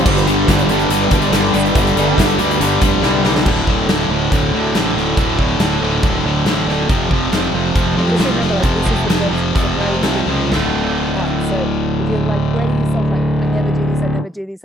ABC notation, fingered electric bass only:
X:1
M:4/4
L:1/8
Q:1/4=140
K:Ddor
V:1 name="Fingered electric bass" clef=bass
G,,,2 G,,, G,,, G,,, G,,, G,,, G,,, | G,,, G,,, G,,, D,, G,,, F,,, C,,2 | D,,, D,,, D,,, D,,, D,,, D,, A,,, D,,, | D,,,2 D,,, D,,, D,,, D,,, A,,, D,,, |
F,,, F,,, F,,, F,,, F,,, F,, C,, F,,, | F,,,2 F,,, F,,, F,,, F,,, C,, ^C,, | D,,,8- | D,,,8 |]